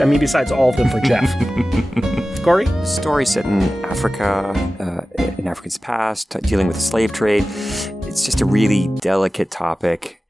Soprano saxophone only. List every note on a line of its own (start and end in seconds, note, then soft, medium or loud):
0.00 0.17 D#5 medium
0.15 0.77 F5 loud
0.77 1.07 F#5 loud
1.10 1.43 G#5 medium
1.42 1.77 B4 medium
2.04 2.62 C#5 medium
2.66 3.31 D#5 loud
3.30 3.62 F5 medium
3.61 4.55 A#4 medium
4.55 4.63 F5 medium
5.19 5.26 F5 medium